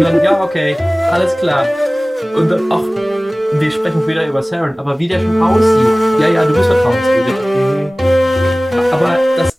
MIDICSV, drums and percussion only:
0, 0, Header, 1, 2, 480
1, 0, Start_track
1, 0, Tempo, 720288
1, 1488, Time_signature, 4, 2, 24, 8
1, 6329, End_track
2, 0, Start_track
2, 0, Title_t, "Darbuka"
2, 49, Note_on_c, 9, 63, 64
2, 116, Note_off_c, 9, 63, 0
2, 297, Note_on_c, 9, 62, 25
2, 364, Note_off_c, 9, 62, 0
2, 417, Note_on_c, 9, 62, 24
2, 484, Note_off_c, 9, 62, 0
2, 530, Note_on_c, 9, 64, 84
2, 596, Note_off_c, 9, 64, 0
2, 657, Note_on_c, 9, 62, 22
2, 723, Note_off_c, 9, 62, 0
2, 774, Note_on_c, 9, 62, 22
2, 841, Note_off_c, 9, 62, 0
2, 1019, Note_on_c, 9, 63, 66
2, 1086, Note_off_c, 9, 63, 0
2, 3417, Note_on_c, 9, 64, 70
2, 3483, Note_off_c, 9, 64, 0
2, 3663, Note_on_c, 9, 64, 78
2, 3729, Note_off_c, 9, 64, 0
2, 3905, Note_on_c, 9, 63, 68
2, 3972, Note_off_c, 9, 63, 0
2, 4143, Note_on_c, 9, 62, 28
2, 4210, Note_off_c, 9, 62, 0
2, 4260, Note_on_c, 9, 62, 26
2, 4326, Note_off_c, 9, 62, 0
2, 4373, Note_on_c, 9, 64, 83
2, 4440, Note_off_c, 9, 64, 0
2, 4610, Note_on_c, 9, 62, 28
2, 4677, Note_off_c, 9, 62, 0
2, 4852, Note_on_c, 9, 63, 75
2, 4919, Note_off_c, 9, 63, 0
2, 5327, Note_on_c, 9, 64, 78
2, 5394, Note_off_c, 9, 64, 0
2, 5571, Note_on_c, 9, 64, 86
2, 5638, Note_off_c, 9, 64, 0
2, 5810, Note_on_c, 9, 63, 72
2, 5877, Note_off_c, 9, 63, 0
2, 6172, Note_on_c, 9, 62, 25
2, 6238, Note_off_c, 9, 62, 0
2, 6291, Note_on_c, 9, 64, 90
2, 6329, Note_off_c, 9, 64, 0
2, 6329, End_track
0, 0, End_of_file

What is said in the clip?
dann, ja, okay, alles klar. Und dann auch, wir sprechen später über Saren, aber wie der schon aussieht. Ja, ja, du bist vertrauenswürdig. Mhm. Aber das